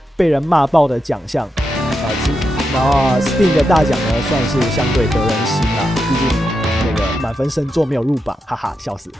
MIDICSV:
0, 0, Header, 1, 5, 480
1, 0, Start_track
1, 0, Key_signature, 2, "major"
1, 0, Tempo, 337268
1, 2242, Time_signature, 4, 2, 24, 8
1, 12073, End_track
2, 0, Start_track
2, 0, Title_t, "Lead electric guitar"
2, 0, Program_c, 0, 29
2, 2257, Note_on_c, 0, 74, 82
2, 2265, Note_on_c, 0, 62, 62
2, 2700, Note_off_c, 0, 62, 0
2, 2716, Note_on_c, 0, 76, 77
2, 2733, Note_on_c, 0, 64, 63
2, 2743, Note_off_c, 0, 74, 0
2, 2942, Note_off_c, 0, 76, 0
2, 2948, Note_on_c, 0, 78, 75
2, 2951, Note_off_c, 0, 64, 0
2, 2957, Note_on_c, 0, 66, 54
2, 3178, Note_off_c, 0, 78, 0
2, 3182, Note_off_c, 0, 66, 0
2, 3194, Note_on_c, 0, 78, 89
2, 3209, Note_on_c, 0, 66, 71
2, 3652, Note_off_c, 0, 66, 0
2, 3661, Note_on_c, 0, 81, 84
2, 3673, Note_on_c, 0, 69, 64
2, 3692, Note_off_c, 0, 78, 0
2, 3732, Note_off_c, 0, 81, 0
2, 3744, Note_off_c, 0, 69, 0
2, 3902, Note_on_c, 0, 84, 84
2, 3920, Note_on_c, 0, 72, 63
2, 5779, Note_off_c, 0, 84, 0
2, 5787, Note_off_c, 0, 72, 0
2, 6065, Note_on_c, 0, 74, 90
2, 6079, Note_on_c, 0, 62, 70
2, 6530, Note_off_c, 0, 62, 0
2, 6558, Note_on_c, 0, 76, 91
2, 6571, Note_off_c, 0, 74, 0
2, 6587, Note_on_c, 0, 64, 69
2, 6801, Note_off_c, 0, 64, 0
2, 6807, Note_off_c, 0, 76, 0
2, 6807, Note_on_c, 0, 78, 92
2, 6830, Note_on_c, 0, 66, 65
2, 7262, Note_off_c, 0, 78, 0
2, 7267, Note_off_c, 0, 66, 0
2, 7268, Note_on_c, 0, 79, 87
2, 7301, Note_on_c, 0, 67, 78
2, 7742, Note_off_c, 0, 67, 0
2, 7760, Note_on_c, 0, 81, 84
2, 7773, Note_off_c, 0, 79, 0
2, 7775, Note_on_c, 0, 69, 73
2, 8442, Note_off_c, 0, 69, 0
2, 8480, Note_off_c, 0, 81, 0
2, 8486, Note_on_c, 0, 83, 101
2, 8501, Note_on_c, 0, 71, 78
2, 8942, Note_off_c, 0, 71, 0
2, 8982, Note_off_c, 0, 83, 0
2, 8987, Note_on_c, 0, 85, 104
2, 9007, Note_on_c, 0, 73, 84
2, 9194, Note_off_c, 0, 85, 0
2, 9204, Note_off_c, 0, 73, 0
2, 9211, Note_on_c, 0, 85, 93
2, 9221, Note_on_c, 0, 73, 70
2, 9656, Note_off_c, 0, 85, 0
2, 9662, Note_off_c, 0, 73, 0
2, 9923, Note_on_c, 0, 86, 78
2, 10148, Note_off_c, 0, 86, 0
2, 12073, End_track
3, 0, Start_track
3, 0, Title_t, "Distorted electric guitar"
3, 0, Program_c, 1, 30
3, 2261, Note_on_c, 1, 45, 89
3, 2264, Note_on_c, 1, 38, 83
3, 2266, Note_on_c, 1, 50, 95
3, 2477, Note_off_c, 1, 45, 0
3, 2478, Note_off_c, 1, 38, 0
3, 2479, Note_off_c, 1, 50, 0
3, 2499, Note_on_c, 1, 38, 68
3, 2508, Note_on_c, 1, 45, 66
3, 2706, Note_off_c, 1, 38, 0
3, 2710, Note_off_c, 1, 45, 0
3, 2744, Note_on_c, 1, 38, 66
3, 2751, Note_on_c, 1, 45, 77
3, 2949, Note_off_c, 1, 38, 0
3, 2952, Note_off_c, 1, 45, 0
3, 2981, Note_on_c, 1, 38, 86
3, 2985, Note_on_c, 1, 45, 89
3, 2987, Note_on_c, 1, 50, 87
3, 3197, Note_off_c, 1, 38, 0
3, 3199, Note_off_c, 1, 45, 0
3, 3200, Note_off_c, 1, 50, 0
3, 3217, Note_on_c, 1, 45, 81
3, 3220, Note_on_c, 1, 38, 74
3, 3415, Note_off_c, 1, 38, 0
3, 3421, Note_off_c, 1, 45, 0
3, 3432, Note_on_c, 1, 38, 70
3, 3438, Note_on_c, 1, 45, 76
3, 3653, Note_off_c, 1, 38, 0
3, 3656, Note_off_c, 1, 45, 0
3, 3683, Note_on_c, 1, 38, 86
3, 3693, Note_on_c, 1, 45, 95
3, 3701, Note_on_c, 1, 50, 103
3, 3908, Note_off_c, 1, 38, 0
3, 3913, Note_off_c, 1, 45, 0
3, 3917, Note_off_c, 1, 50, 0
3, 3933, Note_on_c, 1, 38, 70
3, 3936, Note_on_c, 1, 45, 72
3, 4144, Note_off_c, 1, 38, 0
3, 4145, Note_off_c, 1, 45, 0
3, 4171, Note_on_c, 1, 48, 93
3, 4177, Note_on_c, 1, 55, 96
3, 4185, Note_on_c, 1, 60, 100
3, 4390, Note_off_c, 1, 55, 0
3, 4393, Note_off_c, 1, 48, 0
3, 4400, Note_off_c, 1, 60, 0
3, 4407, Note_on_c, 1, 55, 70
3, 4410, Note_on_c, 1, 48, 70
3, 4621, Note_off_c, 1, 55, 0
3, 4622, Note_off_c, 1, 48, 0
3, 4642, Note_on_c, 1, 48, 67
3, 4652, Note_on_c, 1, 55, 71
3, 4859, Note_off_c, 1, 48, 0
3, 4864, Note_off_c, 1, 55, 0
3, 4893, Note_on_c, 1, 48, 85
3, 4894, Note_on_c, 1, 55, 88
3, 4904, Note_on_c, 1, 60, 96
3, 5114, Note_off_c, 1, 48, 0
3, 5115, Note_off_c, 1, 55, 0
3, 5120, Note_off_c, 1, 60, 0
3, 5146, Note_on_c, 1, 55, 79
3, 5149, Note_on_c, 1, 48, 80
3, 5352, Note_off_c, 1, 55, 0
3, 5353, Note_off_c, 1, 48, 0
3, 5374, Note_on_c, 1, 48, 67
3, 5386, Note_on_c, 1, 55, 81
3, 5586, Note_off_c, 1, 48, 0
3, 5592, Note_off_c, 1, 55, 0
3, 5621, Note_on_c, 1, 48, 89
3, 5626, Note_on_c, 1, 55, 88
3, 5633, Note_on_c, 1, 60, 97
3, 5839, Note_off_c, 1, 48, 0
3, 5842, Note_off_c, 1, 55, 0
3, 5845, Note_off_c, 1, 60, 0
3, 5864, Note_on_c, 1, 43, 91
3, 5872, Note_on_c, 1, 50, 96
3, 5872, Note_on_c, 1, 55, 109
3, 6081, Note_off_c, 1, 43, 0
3, 6081, Note_off_c, 1, 50, 0
3, 6085, Note_off_c, 1, 55, 0
3, 6098, Note_on_c, 1, 50, 90
3, 6102, Note_on_c, 1, 43, 94
3, 6109, Note_on_c, 1, 55, 101
3, 6318, Note_off_c, 1, 50, 0
3, 6320, Note_off_c, 1, 43, 0
3, 6323, Note_off_c, 1, 55, 0
3, 6344, Note_on_c, 1, 43, 67
3, 6349, Note_on_c, 1, 50, 70
3, 6552, Note_off_c, 1, 43, 0
3, 6554, Note_off_c, 1, 50, 0
3, 6567, Note_on_c, 1, 43, 74
3, 6575, Note_on_c, 1, 50, 69
3, 6784, Note_off_c, 1, 43, 0
3, 6787, Note_off_c, 1, 50, 0
3, 6816, Note_on_c, 1, 50, 90
3, 6818, Note_on_c, 1, 43, 84
3, 6835, Note_on_c, 1, 55, 93
3, 7038, Note_off_c, 1, 50, 0
3, 7039, Note_off_c, 1, 43, 0
3, 7047, Note_off_c, 1, 55, 0
3, 7061, Note_on_c, 1, 43, 73
3, 7068, Note_on_c, 1, 50, 86
3, 7271, Note_off_c, 1, 43, 0
3, 7274, Note_off_c, 1, 50, 0
3, 7299, Note_on_c, 1, 43, 64
3, 7304, Note_on_c, 1, 50, 75
3, 7510, Note_off_c, 1, 43, 0
3, 7512, Note_off_c, 1, 50, 0
3, 7534, Note_on_c, 1, 43, 92
3, 7535, Note_on_c, 1, 50, 93
3, 7543, Note_on_c, 1, 55, 98
3, 7757, Note_off_c, 1, 43, 0
3, 7758, Note_off_c, 1, 50, 0
3, 7762, Note_off_c, 1, 55, 0
3, 7789, Note_on_c, 1, 43, 63
3, 7794, Note_on_c, 1, 50, 79
3, 7995, Note_off_c, 1, 43, 0
3, 7998, Note_off_c, 1, 50, 0
3, 8014, Note_on_c, 1, 45, 89
3, 8022, Note_on_c, 1, 57, 109
3, 8024, Note_on_c, 1, 52, 95
3, 8237, Note_off_c, 1, 45, 0
3, 8241, Note_off_c, 1, 57, 0
3, 8242, Note_off_c, 1, 52, 0
3, 8264, Note_on_c, 1, 45, 66
3, 8276, Note_on_c, 1, 52, 73
3, 8473, Note_off_c, 1, 45, 0
3, 8479, Note_off_c, 1, 52, 0
3, 8518, Note_on_c, 1, 45, 63
3, 8525, Note_on_c, 1, 52, 77
3, 8720, Note_off_c, 1, 45, 0
3, 8724, Note_off_c, 1, 52, 0
3, 8747, Note_on_c, 1, 45, 81
3, 8765, Note_on_c, 1, 52, 89
3, 8768, Note_on_c, 1, 57, 104
3, 8964, Note_off_c, 1, 45, 0
3, 8973, Note_off_c, 1, 52, 0
3, 8975, Note_off_c, 1, 57, 0
3, 8998, Note_on_c, 1, 45, 76
3, 9004, Note_on_c, 1, 52, 78
3, 9200, Note_off_c, 1, 45, 0
3, 9203, Note_off_c, 1, 52, 0
3, 9244, Note_on_c, 1, 45, 64
3, 9250, Note_on_c, 1, 52, 81
3, 9443, Note_off_c, 1, 45, 0
3, 9445, Note_off_c, 1, 52, 0
3, 9468, Note_on_c, 1, 45, 91
3, 9479, Note_on_c, 1, 57, 101
3, 9480, Note_on_c, 1, 52, 95
3, 9684, Note_off_c, 1, 45, 0
3, 9690, Note_off_c, 1, 52, 0
3, 9690, Note_off_c, 1, 57, 0
3, 9714, Note_on_c, 1, 45, 68
3, 9725, Note_on_c, 1, 52, 82
3, 9917, Note_off_c, 1, 45, 0
3, 9923, Note_off_c, 1, 52, 0
3, 9947, Note_on_c, 1, 38, 104
3, 9953, Note_on_c, 1, 45, 105
3, 9966, Note_on_c, 1, 57, 95
3, 9968, Note_on_c, 1, 50, 94
3, 9968, Note_on_c, 1, 66, 98
3, 10130, Note_off_c, 1, 38, 0
3, 10133, Note_off_c, 1, 45, 0
3, 10139, Note_off_c, 1, 57, 0
3, 10140, Note_off_c, 1, 50, 0
3, 10140, Note_off_c, 1, 66, 0
3, 12073, End_track
4, 0, Start_track
4, 0, Title_t, "Picked electric bass"
4, 0, Program_c, 2, 34
4, 2246, Note_on_c, 2, 26, 78
4, 2465, Note_off_c, 2, 26, 0
4, 2502, Note_on_c, 2, 26, 83
4, 2713, Note_off_c, 2, 26, 0
4, 2734, Note_on_c, 2, 26, 89
4, 2949, Note_off_c, 2, 26, 0
4, 2980, Note_on_c, 2, 26, 80
4, 3193, Note_off_c, 2, 26, 0
4, 3216, Note_on_c, 2, 26, 82
4, 3652, Note_off_c, 2, 26, 0
4, 3683, Note_on_c, 2, 38, 93
4, 4159, Note_off_c, 2, 38, 0
4, 4159, Note_on_c, 2, 36, 87
4, 4382, Note_off_c, 2, 36, 0
4, 4419, Note_on_c, 2, 36, 78
4, 4633, Note_off_c, 2, 36, 0
4, 4651, Note_on_c, 2, 36, 86
4, 4869, Note_off_c, 2, 36, 0
4, 4896, Note_on_c, 2, 36, 74
4, 5111, Note_off_c, 2, 36, 0
4, 5119, Note_on_c, 2, 36, 77
4, 5564, Note_off_c, 2, 36, 0
4, 5612, Note_on_c, 2, 33, 89
4, 5830, Note_off_c, 2, 33, 0
4, 5843, Note_on_c, 2, 31, 82
4, 6065, Note_off_c, 2, 31, 0
4, 6102, Note_on_c, 2, 31, 86
4, 6316, Note_off_c, 2, 31, 0
4, 6341, Note_on_c, 2, 31, 89
4, 6556, Note_off_c, 2, 31, 0
4, 6581, Note_on_c, 2, 31, 83
4, 6796, Note_off_c, 2, 31, 0
4, 6818, Note_on_c, 2, 31, 79
4, 7035, Note_off_c, 2, 31, 0
4, 7045, Note_on_c, 2, 31, 90
4, 7489, Note_off_c, 2, 31, 0
4, 7543, Note_on_c, 2, 43, 95
4, 7979, Note_off_c, 2, 43, 0
4, 8018, Note_on_c, 2, 33, 85
4, 8235, Note_off_c, 2, 33, 0
4, 8272, Note_on_c, 2, 33, 88
4, 8483, Note_off_c, 2, 33, 0
4, 8507, Note_on_c, 2, 33, 91
4, 8720, Note_off_c, 2, 33, 0
4, 8737, Note_on_c, 2, 33, 76
4, 8954, Note_off_c, 2, 33, 0
4, 8975, Note_on_c, 2, 33, 86
4, 9414, Note_off_c, 2, 33, 0
4, 9457, Note_on_c, 2, 45, 92
4, 9895, Note_off_c, 2, 45, 0
4, 9937, Note_on_c, 2, 26, 77
4, 10156, Note_off_c, 2, 26, 0
4, 12073, End_track
5, 0, Start_track
5, 0, Title_t, "Drums"
5, 2247, Note_on_c, 9, 46, 70
5, 2250, Note_on_c, 9, 36, 103
5, 2389, Note_off_c, 9, 46, 0
5, 2392, Note_off_c, 9, 36, 0
5, 2493, Note_on_c, 9, 46, 58
5, 2636, Note_off_c, 9, 46, 0
5, 2740, Note_on_c, 9, 38, 106
5, 2882, Note_off_c, 9, 38, 0
5, 2980, Note_on_c, 9, 46, 61
5, 3122, Note_off_c, 9, 46, 0
5, 3208, Note_on_c, 9, 36, 105
5, 3215, Note_on_c, 9, 46, 77
5, 3350, Note_off_c, 9, 36, 0
5, 3358, Note_off_c, 9, 46, 0
5, 3446, Note_on_c, 9, 36, 84
5, 3451, Note_on_c, 9, 46, 59
5, 3588, Note_off_c, 9, 36, 0
5, 3594, Note_off_c, 9, 46, 0
5, 3692, Note_on_c, 9, 46, 88
5, 3700, Note_on_c, 9, 38, 111
5, 3834, Note_off_c, 9, 46, 0
5, 3843, Note_off_c, 9, 38, 0
5, 3924, Note_on_c, 9, 46, 61
5, 4066, Note_off_c, 9, 46, 0
5, 4154, Note_on_c, 9, 46, 72
5, 4159, Note_on_c, 9, 36, 96
5, 4297, Note_off_c, 9, 46, 0
5, 4302, Note_off_c, 9, 36, 0
5, 4398, Note_on_c, 9, 46, 57
5, 4540, Note_off_c, 9, 46, 0
5, 4637, Note_on_c, 9, 46, 73
5, 4645, Note_on_c, 9, 38, 105
5, 4779, Note_off_c, 9, 46, 0
5, 4787, Note_off_c, 9, 38, 0
5, 4876, Note_on_c, 9, 46, 59
5, 5018, Note_off_c, 9, 46, 0
5, 5111, Note_on_c, 9, 46, 71
5, 5116, Note_on_c, 9, 36, 95
5, 5253, Note_off_c, 9, 46, 0
5, 5258, Note_off_c, 9, 36, 0
5, 5351, Note_on_c, 9, 46, 50
5, 5356, Note_on_c, 9, 36, 77
5, 5494, Note_off_c, 9, 46, 0
5, 5499, Note_off_c, 9, 36, 0
5, 5589, Note_on_c, 9, 46, 81
5, 5598, Note_on_c, 9, 38, 120
5, 5732, Note_off_c, 9, 46, 0
5, 5740, Note_off_c, 9, 38, 0
5, 5834, Note_on_c, 9, 46, 57
5, 5837, Note_on_c, 9, 36, 105
5, 5976, Note_off_c, 9, 46, 0
5, 5980, Note_off_c, 9, 36, 0
5, 6076, Note_on_c, 9, 46, 70
5, 6219, Note_off_c, 9, 46, 0
5, 6318, Note_on_c, 9, 46, 59
5, 6460, Note_off_c, 9, 46, 0
5, 6563, Note_on_c, 9, 46, 77
5, 6571, Note_on_c, 9, 38, 114
5, 6705, Note_off_c, 9, 46, 0
5, 6714, Note_off_c, 9, 38, 0
5, 6811, Note_on_c, 9, 46, 56
5, 6953, Note_off_c, 9, 46, 0
5, 7045, Note_on_c, 9, 36, 101
5, 7045, Note_on_c, 9, 46, 80
5, 7187, Note_off_c, 9, 36, 0
5, 7187, Note_off_c, 9, 46, 0
5, 7285, Note_on_c, 9, 36, 89
5, 7289, Note_on_c, 9, 46, 58
5, 7428, Note_off_c, 9, 36, 0
5, 7432, Note_off_c, 9, 46, 0
5, 7526, Note_on_c, 9, 46, 90
5, 7534, Note_on_c, 9, 38, 115
5, 7668, Note_off_c, 9, 46, 0
5, 7677, Note_off_c, 9, 38, 0
5, 7762, Note_on_c, 9, 46, 63
5, 7905, Note_off_c, 9, 46, 0
5, 8003, Note_on_c, 9, 46, 80
5, 8007, Note_on_c, 9, 36, 106
5, 8145, Note_off_c, 9, 46, 0
5, 8149, Note_off_c, 9, 36, 0
5, 8247, Note_on_c, 9, 46, 60
5, 8389, Note_off_c, 9, 46, 0
5, 8486, Note_on_c, 9, 46, 88
5, 8495, Note_on_c, 9, 38, 108
5, 8628, Note_off_c, 9, 46, 0
5, 8637, Note_off_c, 9, 38, 0
5, 8730, Note_on_c, 9, 46, 61
5, 8872, Note_off_c, 9, 46, 0
5, 8971, Note_on_c, 9, 36, 100
5, 8976, Note_on_c, 9, 38, 60
5, 9113, Note_off_c, 9, 36, 0
5, 9118, Note_off_c, 9, 38, 0
5, 9449, Note_on_c, 9, 45, 93
5, 9592, Note_off_c, 9, 45, 0
5, 9691, Note_on_c, 9, 43, 90
5, 9833, Note_off_c, 9, 43, 0
5, 9926, Note_on_c, 9, 49, 79
5, 9933, Note_on_c, 9, 36, 96
5, 10068, Note_off_c, 9, 49, 0
5, 10075, Note_off_c, 9, 36, 0
5, 12073, End_track
0, 0, End_of_file